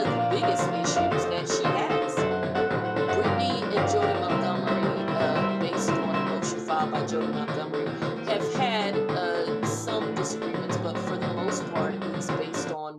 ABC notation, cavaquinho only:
X:1
M:4/4
L:1/16
Q:1/4=113
K:Cmix
V:1 name="Cavaquinho"
[DBdf] [Bdf] z [Bdf]2 [Bdf] [DBdf] [Bdf] [FAc_e] [Ace] z2 [FAce] [Ace] [FAce] [Ac] | [DAc^f] [Acf] z [Acf]2 [Acf] [DAcf] [Acf] [GBd=f] [Bdf] z2 [GBdf] [Bdf] [GBdf] [Bdf] | [EBce] [Bce] z [Bce]2 [Bce] [EBce] [Bce] [EBce] [Bce] z2 [EBce] [Bce] [EBce] [Bce] | [K:Dm] z16 |
z16 | z16 |]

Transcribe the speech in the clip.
of the biggest issues that she has. Britney and Jodi Montgomery, uh, based on a motion filed by Jodi Montgomery, have had uh, some disagreements, but for the most part, at least based on